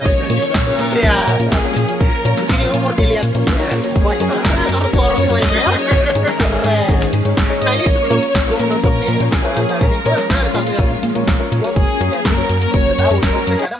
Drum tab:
HH |xxxxxxxxxxxxxxxx|xxxxxxxxxxxxxxxx|xxxxxxxxxxxxxxxx|xxxxxxxxxxxxxxxx|
SD |----o-------o---|---oo-------o---|----o-------o---|---oo-------o---|
BD |o---o---o---o---|o---o---o---o---|o---o---o---o---|o---o---o---o---|

HH |xxxxxxxxxxxxxxxx|xxxxxxxxxxxxxxxx|xxxxxxxxxxxxxxxx|
SD |----o-------o---|---oo-------o---|----o-------o---|
BD |o---o---o---o---|o---o---o---o---|o---o---o---o---|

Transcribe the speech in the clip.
cerita, jorok jadi Nah. cerita Iya. wah, itu gitu Di sini umur dilihat nih. Iya, ya. iya. Wise banget orang tua orang tua ini ya. Keren. Nah ini sebelum gue menutup nih eh, acara ini, gue sebenarnya ada satu yang gue ya gue sebenarnya udah tahu, cuma maksudnya kadang